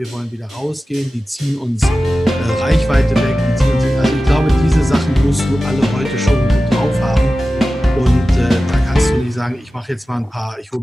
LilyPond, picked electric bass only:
\new Staff \with { instrumentName = "Picked electric bass" } { \clef bass \time 4/4 \key d \minor \tempo 4 = 134 r1 | f,,2 a,,8 a,,8 a,,8 bes,,8 | c,2 e,8 e,8 e,8 g,,8~ | g,,2 g,,8 bes,,8 bes,,8 bes,,8 |
c,2 f,8 f,8 f,8 c,8 | d,8 r2. r8 | }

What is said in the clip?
Wir wollen wieder rausgehen. Die ziehen uns äh, Reichweite weg, die ziehen uns nicht. Also ich glaube, diese Sachen musst du alle heute schon gut drauf haben. Und äh, da kannst du nicht sagen, ich mache jetzt mal ein paar, ich hole